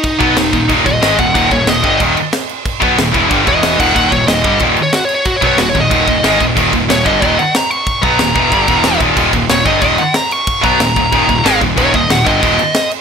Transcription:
<<
  \new Staff \with { instrumentName = "Lead electric guitar" } { \time 4/4 \tempo 4 = 184 ees'2 r8 ees''4 ges''8 | ges''8 des''8 ees''4 r2 | r2 r8 ees''4 ges''8 | ges''8 des''8 ees''4 \tuplet 3/2 { r4 des''8 ges'8 des''8 des''8 } |
\tuplet 3/2 { ges'8 des''8 des''8 ges'8 des''8 ees''8~ } ees''4. r8 | r4 des''8 ees''8 ees''8 ges''8 bes''8 des'''8~ | des'''8 bes''2. r8 | r4 des''8 ees''8 ees''8 ges''8 bes''8 des'''8~ |
des'''8 bes''2. r8 | des''8 ees''8 ges''8 ees''2 r8 | }
  \new Staff \with { instrumentName = "Distorted electric guitar" } { \clef bass \time 4/4 r8 <ces ges ces'>8 <ees, bes,>8 <ees, bes,>8 <ees, bes, ees>8 <ees, bes,>8 <aes, ees aes>8 <ees, bes,>8 | <ees, bes, ees>8 <ees, bes,>8 <ees, bes,>8 <g, d g>8 <ees, bes, ees>8 r4. | r8 <ces ges ces'>8 <ees, bes,>8 <fes, ces fes>8 <g, d g>8 <e, b, e>4 <ees, bes, ees>8 | <ees, bes, ees>8 <ees, bes,>8 <ees, bes,>8 <g, d g>8 <ees, bes, ees>8 r4. |
r8 <ces ges ces'>8 <ees, bes,>8 <ees, bes,>8 <ees, bes, ees>8 <ees, bes,>8 <aes, ees aes>8 <ees, bes,>8 | <ees, bes, ees>8 <ees, bes,>8 <ees, bes,>8 <g, d g>8 <ees, bes, ees>8 r4. | r8 <ces ges ces'>8 <ees, bes,>8 <fes, ces fes>8 <g, d g>8 <e, b, e>4 <ees, bes, ees>8 | <ees, bes, ees>8 <ees, bes,>8 <ees, bes,>8 <g, d g>8 <ees, bes, ees>8 r4. |
r8 <ces ges ces'>8 <ees, bes,>8 <ees, bes,>8 <ees, bes, ees>8 <ees, bes,>8 <aes, ees aes>8 <ees, bes,>8 | <ees, bes, ees>8 <ees, bes,>8 <ees, bes,>8 <g, d g>8 <ees, bes, ees>8 r4. | }
  \new Staff \with { instrumentName = "Picked electric bass" } { \clef bass \time 4/4 r8 ces,8 ees,,8 ees,,8 ees,,8 ees,,8 aes,,8 ees,,8 | ees,,8 ees,,8 ees,,8 g,,8 ees,,8 r4. | r8 ces,8 ees,,8 fes,,8 g,,8 e,,4 ees,,8 | ees,,8 ees,,8 ees,,8 g,,8 ees,,8 r4. |
r8 ces,8 ees,,8 ees,,8 ees,,8 ees,,8 aes,,8 ees,,8 | ees,,8 ees,,8 ees,,8 g,,8 ees,,8 r4. | r8 ces,8 ees,,8 fes,,8 g,,8 e,,4 ees,,8 | ees,,8 ees,,8 ees,,8 g,,8 ees,,8 r4. |
r8 ces,8 ees,,8 ees,,8 ees,,8 ees,,8 aes,,8 ees,,8 | ees,,8 ees,,8 ees,,8 g,,8 ees,,8 r4. | }
  \new DrumStaff \with { instrumentName = "Drums" } \drummode { \time 4/4 <cymc bd>8 <cymc bd>8 <cymc sn>8 <cymc bd>8 <cymc bd>8 <cymc bd>8 <cymc sn>8 <cymc bd>8 | <cymc bd>8 <cymc bd>8 <cymc sn>8 <cymc bd>8 <cymc bd>8 cymc8 <cymc sn>8 cymc8 | <cymc bd>8 <cymc bd>8 <cymc sn>8 <cymc bd>8 <cymc bd>8 <cymc bd>8 <cymc sn>8 <cymc bd>8 | <cymc bd>8 <cymc bd>8 <cymc sn>8 <cymc bd>8 <cymc bd>8 cymc8 <cymc sn>8 cymc8 |
<cymc bd>8 <cymc bd>8 <cymc sn>8 <cymc bd>8 <cymc bd>8 <cymc bd>8 <cymc sn>8 <cymc bd>8 | <cymc bd>8 <cymc bd>8 <cymc sn>8 <cymc bd>8 <cymc bd>8 cymc8 <cymc sn>8 cymc8 | <cymc bd>8 <cymc bd>8 <cymc sn>8 <cymc bd>8 <cymc bd>8 <cymc bd>8 <cymc sn>8 <cymc bd>8 | <cymc bd>8 <cymc bd>8 <cymc sn>8 <cymc bd>8 <cymc bd>8 cymc8 <cymc sn>8 cymc8 |
<cymc bd>8 <cymc bd>8 <cymc sn>8 <cymc bd>8 <cymc bd>8 <cymc bd>8 <cymc sn>8 <cymc bd>8 | <cymc bd>8 <cymc bd>8 <cymc sn>8 <cymc bd>8 <cymc bd>8 cymc8 <cymc sn>8 cymc8 | }
>>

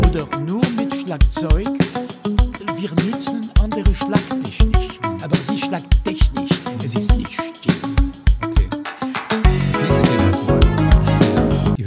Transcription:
<<
  \new Staff \with { instrumentName = "Tine electric piano" } { \time 4/4 \key gis \phrygian \tempo 4 = 102 r1 | r1 | r1 | r1 |
r8. <b e' fis' gis' cis''>8 r8 <b e' fis' gis' cis''>16 r4 <ais dis' fis' gis' cis''>8 r8 | }
  \new Staff \with { instrumentName = "Analog polysynth" } { \time 4/4 \key gis \phrygian r1 | r1 | r1 | r1 |
r8 <gis e' b'>16 <gis e' cis''>16 <gis e' b'>8 r8 <eis' a'>16 <dis cis' gis'>16 r16 <dis cis' gis'>16 r4 | }
  \new Staff \with { instrumentName = "Clean electric guitar" } { \time 4/4 \key gis \phrygian fis'16 r16 e'16 r8 cis'16 cis'16 r8 dis'16 r16 cis'16 r16 b16 r16 gis16 | b16 r16 e'16 r8 cis'16 cis'16 r8 d'16 r16 cis'16 r16 bis16 r16 a16 | fis'16 r16 e'16 r8 cis'16 cis'16 r8 dis'16 r16 cis'16 r16 b16 r16 gis16 | b16 r16 e'16 r8 cis'16 cis'16 r8 e'16 r16 d'16 r16 bis16 r16 a16 |
fis'16 r16 e'16 r8 cis'16 cis'16 r8 dis'16 r16 cis'16 r16 b16 r16 gis16 | }
  \new Staff \with { instrumentName = "Analog synth pad" } { \clef bass \time 4/4 \key gis \phrygian << { r1 | r1 | r1 | r1 |
<cis fis b e'>2 <cis fis ais dis'>2 | } \\ { r1 | r1 | r1 | r1 |
gis1 | } >> }
  \new Staff \with { instrumentName = "Slap bass" } { \clef bass \time 4/4 \key gis \phrygian r1 | r1 | r1 | r1 |
fis,,8 r16 fis,,16 r16 fis,16 r16 fis,,16 gis,,8 gis,,8 r16 a,,16 fis,,16 gis,,16 | }
  \new DrumStaff \with { instrumentName = "Drums" } \drummode { \time 4/4 <hh bd>16 hh16 hh16 hh16 sn16 hh16 hh16 hh16 <hh bd>16 hh16 <hh bd>16 hh16 sn16 hh16 hh16 hh16 | <hh bd>16 hh16 hh16 hh16 sn16 hh16 hh16 hh16 <hh bd>16 hh16 <hh bd>16 hh16 sn16 hh16 hh16 <hh bd>16 | <hh bd>16 hh16 hh16 hh16 sn16 hh16 hh16 hh16 <hh bd>16 hh16 <hh bd>16 hh16 sn16 hh16 hh16 hh16 | <hh bd>16 hh16 hh16 hh16 sn16 hh16 <hh bd>16 hh16 <hh bd>16 hh16 <hh bd>16 hh16 hc8 hc16 hc16 |
<cymc bd>16 hh16 hh16 hh16 sn16 hh16 hho16 hh16 <hh bd>16 hh16 <hh bd>16 hh16 sn16 hh16 hho16 hh16 | }
>>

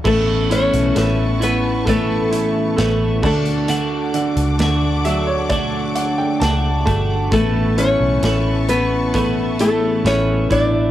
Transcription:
<<
  \new Staff \with { instrumentName = "String section" } { \time 4/4 \key a \mixolydian \tempo 4 = 66 <b' a'' cis'''>2.~ <b' a'' cis'''>8 <a' fis'' d'''>8~ | <a' fis'' d'''>1 | <b' a'' cis'''>1 | }
  \new Staff \with { instrumentName = "Nylon-string guitar" } { \time 4/4 \key a \mixolydian <a a'>8 <cis' cis''>4 <b b'>8 <a a'>4. <a a'>8~ | <a a'>8 r2. r8 | <a a'>8 <cis' cis''>4 <b b'>4 <a a'>8 <cis' cis''>8 <d' d''>8 | }
  \new Staff \with { instrumentName = "Upright piano" } { \time 4/4 \key a \mixolydian r1 | r4. e''16 cis''16 d''8 fis''16 g''16 a''8 a''8 | r1 | }
  \new Staff \with { instrumentName = "Upright piano" } { \time 4/4 \key a \mixolydian a8 e'8 a8 e'8 a8 e'8 a8 d'8 | d8 d8 d8 fis2 a8 | a8 e'8 a8 e'8 a8 e'8 a8 e'8 | }
  \new Staff \with { instrumentName = "Clean electric guitar" } { \time 4/4 \key a \mixolydian <a, e b cis' e'>4 <e b cis' e'>8 <b cis' e'>8 <a, e b cis' e'>4 <e b cis' e'>8 <a d' fis'>8 | <d a d' fis'>4 <d a d' fis'>8 <a d' fis'>8 <d a d' fis'>4 <a d' fis'>8 <a d' fis'>8 | <a, e b cis' e'>4 <e b cis' e'>4 <a, e b cis' e'>4 <e b cis' e'>8 <b e'>8 | }
  \new Staff \with { instrumentName = "Fingered electric bass" } { \clef bass \time 4/4 \key a \mixolydian a,,8. b,,16 a,,2 a,,8 d,8~ | d,8. cis,16 d,2 cis,8 g,,8 | a,,8. b,,16 a,,2 a,,8 a,,8 | }
  \new DrumStaff \with { instrumentName = "Drums" } \drummode { \time 4/4 <cymc bd>8 hh16 hh16 <hh sn>8 hh8 <hh bd>8 hh8 <hh sn>8 <cymc bd>16 hh16 | hh8 hh16 hh16 <hh sn>8 hh8 <hh bd>8 hh8 <hh sn>8 <hh bd>8 | <hh bd>8 hh8 <hh sn>8 hh8 <hh bd>8 hh8 <hh sn>8 <hh bd>8 | }
>>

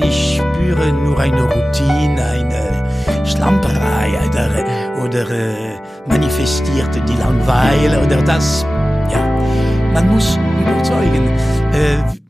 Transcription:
<<
  \new Staff \with { instrumentName = "Grand piano" } { \time 4/4 \key d \mixolydian \tempo 4 = 79 d''8 b'8 a'8. b'16 d''8 fis''4 r8 | d''8 b'8 a'4 g'4. r8 | <a d' fis'>2 <a d' e'>2 | <a c' g'>2 <a c' g'>2 | }
  \new Staff \with { instrumentName = "Grand piano" } { \clef bass \time 4/4 \key d \mixolydian <fis b d'>1 | <g a d'>4. r2 r8 | d4. r2 r8 | a,4. r2 r8 | }
  \new Staff \with { instrumentName = "String section" } { \clef bass \time 4/4 \key d \mixolydian << { r1 | r1 | <d fis fis'>1 | <c g e'>1 | } \\ { r1 | r1 | a1~ | a1 | } >> }
  \new Staff \with { instrumentName = "Fretless electric bass" } { \clef bass \time 4/4 \key d \mixolydian d,8. d,8. d,8 d,4. c,8 | d,8. d,8. d,8 r2 | d,4. a,,4 d,4 g,,8 | a,,4. e,4 a,,4 a,,8 | }
>>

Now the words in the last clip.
ich spüre nur eine Routine, eine Schlamperei oder, oder äh, manifestiert die Langweile oder das, ja. Man muss überzeugen. Äh,